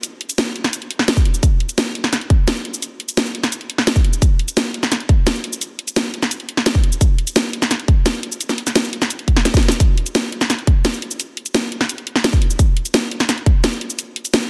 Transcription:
0.03 closed hi-hat, shaker
0.21 closed hi-hat
0.29 closed hi-hat, shaker
0.38 snare, closed hi-hat, shaker
0.56 closed hi-hat
0.64 snare, shaker
0.73 closed hi-hat, shaker
0.82 closed hi-hat
0.91 closed hi-hat
0.99 snare
1.08 snare, closed hi-hat, shaker
1.17 kick, shaker
1.25 closed hi-hat
1.34 shaker
1.43 kick, closed hi-hat, shaker
1.60 closed hi-hat
1.69 closed hi-hat, shaker
1.78 snare, closed hi-hat, shaker
1.95 closed hi-hat
2.04 snare, shaker
2.13 snare, closed hi-hat, shaker
2.21 closed hi-hat
2.30 kick, closed hi-hat
2.48 snare, closed hi-hat, shaker
2.56 shaker
2.65 closed hi-hat
2.74 shaker
2.82 closed hi-hat, shaker
3.00 closed hi-hat
3.09 closed hi-hat, shaker
3.17 snare, closed hi-hat, shaker
3.26 shaker
3.35 closed hi-hat
3.43 snare, shaker
3.52 closed hi-hat, shaker
3.61 closed hi-hat
3.70 closed hi-hat
3.78 snare
3.87 snare, closed hi-hat, shaker
3.96 kick, shaker
4.05 closed hi-hat
4.13 shaker
4.22 kick, closed hi-hat, shaker
4.39 closed hi-hat
4.48 closed hi-hat, shaker
4.57 snare, closed hi-hat, shaker
4.74 closed hi-hat
4.83 snare, shaker
4.92 snare, closed hi-hat, shaker
5.00 closed hi-hat
5.09 kick, closed hi-hat
5.27 snare, closed hi-hat, shaker
5.35 shaker
5.44 closed hi-hat
5.53 shaker
5.61 closed hi-hat, shaker
5.79 closed hi-hat
5.88 closed hi-hat, shaker
5.96 snare, closed hi-hat, shaker
6.14 closed hi-hat
6.22 snare, shaker
6.31 closed hi-hat, shaker
6.40 closed hi-hat
6.49 closed hi-hat
6.57 snare
6.66 snare, closed hi-hat, shaker
6.75 kick, shaker
6.84 closed hi-hat
6.92 shaker
7.01 kick, closed hi-hat, shaker
7.18 closed hi-hat
7.27 closed hi-hat, shaker
7.36 snare, closed hi-hat, shaker
7.53 closed hi-hat
7.62 snare, shaker
7.71 snare, closed hi-hat, shaker
7.80 closed hi-hat
7.88 kick, closed hi-hat
8.06 snare, closed hi-hat, shaker
8.14 shaker
8.23 closed hi-hat
8.32 shaker
8.41 closed hi-hat, shaker
8.49 snare, shaker
8.58 closed hi-hat
8.67 snare, closed hi-hat, shaker
8.76 snare, closed hi-hat, shaker
8.84 shaker
8.93 closed hi-hat
9.02 snare, shaker
9.10 closed hi-hat, shaker
9.19 closed hi-hat
9.28 kick, closed hi-hat
9.36 snare, closed hi-hat
9.45 snare, closed hi-hat, shaker
9.54 kick, snare, shaker
9.63 closed hi-hat
9.68 snare, shaker
9.80 kick, closed hi-hat, shaker
9.98 closed hi-hat
10.06 closed hi-hat, shaker
10.15 snare, closed hi-hat, shaker
10.32 closed hi-hat
10.41 snare, shaker
10.50 snare, closed hi-hat, shaker
10.59 closed hi-hat
10.67 kick, closed hi-hat
10.85 snare, closed hi-hat, shaker
10.94 shaker
11.02 closed hi-hat
11.11 shaker
11.20 closed hi-hat, shaker
11.37 closed hi-hat
11.46 closed hi-hat, shaker
11.55 snare, closed hi-hat, shaker
11.72 closed hi-hat
11.81 snare, shaker
11.89 closed hi-hat, shaker
11.98 closed hi-hat
12.07 closed hi-hat
12.16 snare
12.24 snare, closed hi-hat, shaker
12.33 kick, shaker
12.42 closed hi-hat
12.50 shaker
12.59 kick, closed hi-hat, shaker
12.77 closed hi-hat
12.85 closed hi-hat, shaker
12.94 snare, closed hi-hat, shaker
13.11 closed hi-hat
13.20 snare, shaker
13.29 snare, closed hi-hat, shaker
13.38 closed hi-hat
13.46 kick, closed hi-hat
13.64 snare, closed hi-hat, shaker
13.72 shaker
13.81 closed hi-hat
13.90 shaker
13.99 closed hi-hat, shaker
14.16 closed hi-hat
14.25 closed hi-hat, shaker
14.34 snare, closed hi-hat, shaker
14.42 shaker

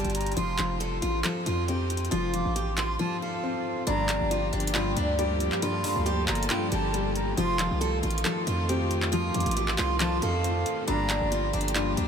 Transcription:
Already playing: G2 G3 G4 A5
0.05 G1, closed hi-hat
0.10 closed hi-hat
0.15 A#5, closed hi-hat, open hi-hat
0.21 closed hi-hat
0.26 closed hi-hat
0.32 closed hi-hat
0.36 F1 F3 F4 C6, closed hi-hat
0.58 F1 F3, clap, closed hi-hat
0.80 A4, closed hi-hat
1.02 A1 F4, closed hi-hat
1.24 F3 A4, clap, closed hi-hat
1.46 F2 F4, closed hi-hat
1.68 C4 G4, closed hi-hat
1.90 closed hi-hat
1.97 closed hi-hat
2.05 closed hi-hat
2.11 F1 F3 F4, closed hi-hat
2.34 F3 D6, closed hi-hat
2.45 A1
2.56 G4, closed hi-hat
2.77 F4 C6, clap, closed hi-hat
2.99 F3 F4 A5
3.21 A4 F5
3.43 C4
3.87 G1 G2 F3 A#3 D4 G4 A#5, closed hi-hat
4.09 G2, clap, closed hi-hat
4.21 G1
4.31 F4, closed hi-hat
4.53 G1 D4, closed hi-hat
4.60 closed hi-hat
4.67 closed hi-hat
4.74 G2 F4, clap, closed hi-hat
4.97 D2 D4, closed hi-hat
5.19 G3 G4, closed hi-hat
5.40 closed hi-hat
5.52 clap
5.62 G2 F4 A4, closed hi-hat
5.84 G2 C6, open hi-hat
5.96 D2
6.06 G4, closed hi-hat
6.28 G1 F4 A#5, clap, closed hi-hat
6.35 closed hi-hat
6.43 closed hi-hat
6.50 G2 F4 G5, clap, closed hi-hat
6.72 G1 G4 A5, closed hi-hat
6.94 G3, closed hi-hat
7.16 A#5, closed hi-hat
7.37 F1 D#3 F3 A3 F4 C6, closed hi-hat
7.59 F3, clap, closed hi-hat
7.71 C2
7.81 A4, closed hi-hat
8.03 A1 F4, closed hi-hat
8.11 closed hi-hat
8.18 closed hi-hat
8.24 F3 A4, clap, closed hi-hat
8.47 F2 F4, closed hi-hat
8.69 C4 G4, closed hi-hat
8.91 closed hi-hat
9.02 clap
9.12 F3 F4, closed hi-hat
9.34 F2 F3 D6, closed hi-hat, open hi-hat
9.40 closed hi-hat
9.46 A1, closed hi-hat
9.51 closed hi-hat
9.57 G4, closed hi-hat
9.68 clap
9.78 C2 F4 C6, clap, closed hi-hat
10.00 F3 F4 A5, clap, closed hi-hat
10.22 F2 A4 F5, closed hi-hat
10.44 C4, closed hi-hat
10.66 closed hi-hat
10.88 G1 G2 F3 A#3 D4 G4 A#5, closed hi-hat
11.10 G2, clap, closed hi-hat
11.21 G1
11.32 F4, closed hi-hat
11.53 G1 D4, closed hi-hat
11.61 closed hi-hat
11.68 closed hi-hat
11.75 G2 F4, clap, closed hi-hat
11.97 D2 D4, closed hi-hat

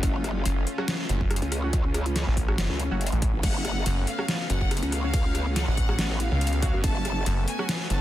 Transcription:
Already playing: A3 C#4 F4
0.03 F#1, kick, closed hi-hat
0.24 cross-stick, closed hi-hat
0.45 F#1, closed hi-hat
0.67 open hi-hat
0.78 F#3 C#4 F#4, cross-stick
0.88 snare, closed hi-hat
1.09 F#1, closed hi-hat
1.21 kick
1.31 cross-stick, closed hi-hat
1.36 closed hi-hat
1.42 C#2, closed hi-hat
1.52 cross-stick, open hi-hat
1.63 F#3 C#4 F#4
1.73 kick, closed hi-hat
1.94 cross-stick, closed hi-hat
2.06 closed hi-hat
2.16 snare, closed hi-hat
2.27 A1
2.37 kick, open hi-hat
2.48 F#3 C#4 F#4, cross-stick
2.58 F#1, snare, closed hi-hat
2.70 C#2
2.80 closed hi-hat
2.91 F#1 F#3 C#4 F#4
3.01 closed hi-hat
3.07 closed hi-hat
3.12 A1, closed hi-hat
3.22 kick, open hi-hat
3.34 A1
3.43 F#1 B3 F#4 F#5, kick, closed hi-hat, crash, ride
3.65 cross-stick, closed hi-hat
3.86 F#1, closed hi-hat, ride
4.07 F5, open hi-hat
4.19 F#3 C#4 F#4, cross-stick
4.28 snare, closed hi-hat, ride
4.50 F#1 F#5, closed hi-hat
4.61 kick
4.71 cross-stick, closed hi-hat, ride
4.77 closed hi-hat
4.83 C#2, closed hi-hat
4.92 F5, cross-stick, open hi-hat
5.04 F#3 C#4 F#4
5.14 kick, closed hi-hat, ride
5.35 cross-stick, closed hi-hat
5.56 F#5, snare, closed hi-hat, ride
5.68 A1
5.77 kick, open hi-hat
5.89 F#3 C#4 F#4, cross-stick
5.99 A1, snare, closed hi-hat, ride
6.20 F5, closed hi-hat
6.31 C#2
6.41 closed hi-hat, ride
6.47 closed hi-hat
6.53 closed hi-hat
6.62 F#3 C#4 F#4, kick, open hi-hat
6.74 F#2
6.84 F#1 A5, kick, closed hi-hat, ride
7.05 cross-stick, closed hi-hat
7.26 F#1, closed hi-hat, ride
7.48 G#5, open hi-hat
7.59 F#3 C#4 F#4, cross-stick
7.69 snare, closed hi-hat, ride
7.90 F#1 A5, closed hi-hat

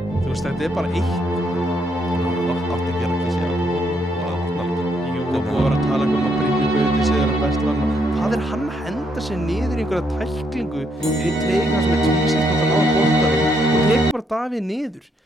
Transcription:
Already playing: G#1
0.11 F1 F2 A4
5.57 D2 F#4
11.01 D#2 D#3 D#4 A#4 F#5 A#6 B6, triangle
11.37 D#4
11.70 D#4
12.05 D#3
12.38 D#4
12.72 D#3
13.06 D#3
13.40 D#3
13.75 D#3

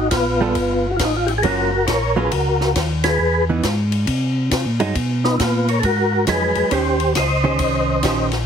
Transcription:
0.11 A#1 B3 F4, kick, snare, hi-hat pedal, ride
0.41 G3 B3 F4 A4
0.55 G1, kick, ride
0.91 F#4
0.97 A1 F4, kick, snare, hi-hat pedal, ride
1.05 D#4
1.17 F4
1.27 E4 G4, ride
1.38 G#4
1.43 F#1 F#3 A#3 C#4 F4 F#4 A#4, kick, ride
1.87 A#1 A#4 C#5, kick, snare, hi-hat pedal, ride
2.16 F#3 A#3 C#4 F4 G#4 B4
2.31 C#2 F#4 A#4, kick, ride
2.61 snare
2.75 D#2, kick, snare, hi-hat pedal, ride
3.04 G#4 B4, snare, ride
3.18 E2
3.49 E3 B3 D#4
3.63 G#2, kick, snare, hi-hat pedal, ride
3.92 ride
4.07 C3, kick, ride
4.51 C3, kick, snare, hi-hat pedal, ride
4.65 A#2
4.80 G2 F#3 G#3 D#4, ride
4.95 B2, kick, ride
5.24 B3 D#4, snare
5.38 A#2 E4 F4, kick, snare, hi-hat pedal, ride
5.42 B3
5.68 A#4 C#5, ride
5.80 G#2 A4, kick, ride
5.85 F#4 A#4
6.27 F2 F#3 G#3 D#4 G#4 B4, kick, snare, hi-hat pedal, ride
6.55 F2, ride
6.71 D#2 D#3 C#4 G4 C5, kick, ride
7.00 ride
7.15 C#2 C5 D#5, kick, snare, hi-hat pedal, ride
7.44 D#3 C#4 G4 C5
7.59 C2, kick, ride
8.03 A#1 D#3 C#4 G4 C5, kick, snare, hi-hat pedal, ride
8.31 snare, ride

